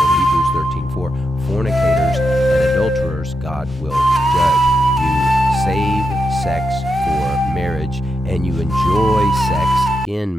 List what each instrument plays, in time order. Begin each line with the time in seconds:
Already playing: ney C6
0.07 double bass C2
1.68 ney E5
1.97 ney F5
2.15 ney C5
3.51 double bass C2
3.92 ney C6
4.16 ney A#5
4.29 ney B5
4.97 ney A5
5.54 ney G5
5.74 ney A5
6.11 ney G5
6.43 ney F5
6.82 ney G5
6.94 double bass C2
8.71 ney C6
8.96 ney B5
9.37 ney A5
9.56 ney B5
9.87 ney A5